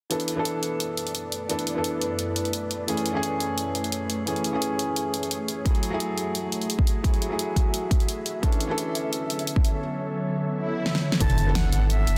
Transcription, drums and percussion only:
0.11 closed hi-hat
0.20 closed hi-hat
0.28 closed hi-hat
0.45 closed hi-hat
0.63 closed hi-hat
0.80 closed hi-hat
0.97 closed hi-hat
1.07 closed hi-hat
1.15 closed hi-hat
1.32 closed hi-hat
1.50 closed hi-hat
1.59 closed hi-hat
1.67 closed hi-hat
1.84 closed hi-hat
2.01 closed hi-hat
2.19 closed hi-hat
2.36 closed hi-hat
2.45 closed hi-hat
2.53 closed hi-hat
2.71 closed hi-hat
2.88 closed hi-hat
2.97 closed hi-hat
3.06 closed hi-hat
3.23 closed hi-hat
3.40 closed hi-hat
3.58 closed hi-hat
3.75 closed hi-hat
3.84 closed hi-hat
3.92 closed hi-hat
4.10 closed hi-hat
4.27 closed hi-hat
4.36 closed hi-hat
4.44 closed hi-hat
4.62 closed hi-hat
4.79 closed hi-hat
4.96 closed hi-hat
5.14 closed hi-hat
5.23 closed hi-hat
5.31 closed hi-hat
5.48 closed hi-hat
5.66 kick, closed hi-hat
5.75 closed hi-hat
5.83 closed hi-hat
6.00 closed hi-hat
6.18 closed hi-hat
6.35 closed hi-hat
6.52 closed hi-hat
6.62 closed hi-hat
6.70 closed hi-hat
6.79 kick
6.87 closed hi-hat
7.04 kick, closed hi-hat
7.14 closed hi-hat
7.22 closed hi-hat
7.39 closed hi-hat
7.56 kick, closed hi-hat
7.74 closed hi-hat
7.91 kick, closed hi-hat
8.00 closed hi-hat
8.09 closed hi-hat
8.26 closed hi-hat
8.43 kick, closed hi-hat
8.52 closed hi-hat
8.60 closed hi-hat
8.78 closed hi-hat
8.95 closed hi-hat
9.13 closed hi-hat
9.30 closed hi-hat
9.39 closed hi-hat
9.47 closed hi-hat
9.56 kick
9.65 closed hi-hat
10.86 snare
10.95 snare
11.12 snare
11.21 kick, closed hi-hat
11.30 closed hi-hat
11.38 closed hi-hat
11.55 snare, closed hi-hat
11.72 closed hi-hat
11.90 closed hi-hat
12.07 closed hi-hat

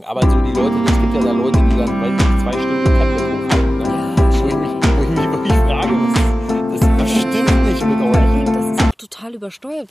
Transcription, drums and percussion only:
0.22 kick, closed hi-hat
0.55 closed hi-hat
0.87 kick, snare, clap, closed hi-hat
1.21 closed hi-hat
1.54 kick, closed hi-hat
1.71 snare
1.87 closed hi-hat
2.19 kick, snare, clap, closed hi-hat
2.53 closed hi-hat
2.86 kick, closed hi-hat
3.18 closed hi-hat
3.51 kick, snare, clap, closed hi-hat
3.85 closed hi-hat
4.17 kick, closed hi-hat
4.34 snare
4.51 closed hi-hat
4.83 kick, snare, clap, closed hi-hat
5.16 closed hi-hat
5.50 kick, closed hi-hat
5.82 closed hi-hat
6.15 kick, snare, clap, closed hi-hat
6.49 closed hi-hat
6.82 kick, closed hi-hat
6.99 snare
7.15 closed hi-hat
7.47 kick, snare, clap, closed hi-hat
7.80 closed hi-hat
8.14 kick, closed hi-hat
8.46 closed hi-hat
8.79 kick, snare, clap, closed hi-hat

